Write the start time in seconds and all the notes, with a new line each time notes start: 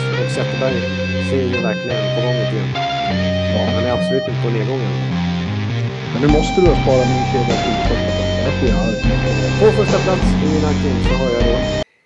Already playing: C2 C3 D3 G4 A#4
0.13 C5
0.34 C#2
0.70 F#2
1.53 C5
1.89 C2 D#5
2.73 C#2 F5
3.09 F#2 D#5
3.68 D#5
4.28 C2
5.11 F2
5.48 G#2
5.70 A#2
5.89 C2
6.07 D#2
6.29 D#4 G5, kick, open hi-hat
6.66 C1 C2, kick
6.89 open hi-hat
7.48 C#1 C#2 F5, snare, open hi-hat
7.85 F#1 F#2 D#5, kick
8.08 open hi-hat
8.46 C5
8.67 kick, open hi-hat
9.04 C1 C2, kick
9.26 open hi-hat
9.86 C#1 C#2, snare, open hi-hat
10.22 F#1 F#2, kick
10.45 open hi-hat
10.66 snare
11.04 C5, kick, open hi-hat
11.40 C1 C2 D#5, kick
11.63 open hi-hat